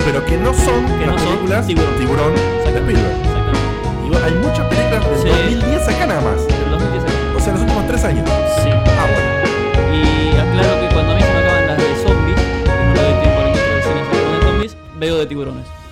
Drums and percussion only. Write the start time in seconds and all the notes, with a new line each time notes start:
0.00 clap, tambourine
0.28 kick, closed hi-hat, tambourine
0.58 kick, snare, closed hi-hat
0.73 snare
0.87 kick, closed hi-hat, tambourine
1.18 snare, clap, closed hi-hat, tambourine
1.46 closed hi-hat, tambourine
1.76 kick, snare, closed hi-hat, tambourine
2.06 closed hi-hat, tambourine
2.36 snare, clap, closed hi-hat, tambourine
2.66 kick, closed hi-hat, tambourine
2.95 kick, snare, closed hi-hat
3.10 snare
3.24 kick, closed hi-hat, tambourine
3.54 snare, clap, closed hi-hat, tambourine
3.83 closed hi-hat, tambourine
4.13 kick, snare, closed hi-hat, tambourine
4.42 closed hi-hat, tambourine
4.72 snare, clap, closed hi-hat, tambourine
5.02 kick, closed hi-hat, tambourine
5.31 kick, snare, closed hi-hat, tambourine
5.47 snare
5.60 kick, closed hi-hat, tambourine
5.90 snare, clap, closed hi-hat, tambourine
6.20 closed hi-hat, tambourine
6.49 kick, snare, closed hi-hat, tambourine
6.79 closed hi-hat, tambourine
7.08 snare, clap, closed hi-hat, tambourine
7.38 kick, closed hi-hat, tambourine
7.68 kick, snare, closed hi-hat
7.97 kick, closed hi-hat, tambourine
8.27 snare, clap, tambourine
8.57 mid tom, tambourine
8.71 floor tom
8.86 kick, snare, crash
9.15 closed hi-hat
9.45 snare, closed hi-hat
9.74 kick, closed hi-hat
10.03 kick, snare, closed hi-hat
10.18 snare
10.32 kick, closed hi-hat
10.62 snare, closed hi-hat
10.90 kick, closed hi-hat
11.20 kick, snare, closed hi-hat
11.48 closed hi-hat
11.78 snare, closed hi-hat
12.07 kick, closed hi-hat
12.37 kick, snare, closed hi-hat
12.52 snare
12.66 kick, closed hi-hat
12.95 snare, closed hi-hat
13.24 kick, crash
13.54 snare, closed hi-hat
13.83 closed hi-hat
14.13 snare, closed hi-hat
14.41 kick, closed hi-hat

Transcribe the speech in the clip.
Pero que no son Que las no son películas Tiburón. de. Spielberg. Exactamente. Y hay muchas películas del Sí. 2010 acá nada más. Del 2010 acá. O sea, los últimos tres años. Sí. Ah, bueno. Y aclaro que cuando a mí se me acaban las de zombies, porque no le doy tiempo a la industria del cine a sacar más de zombies, veo de tiburones.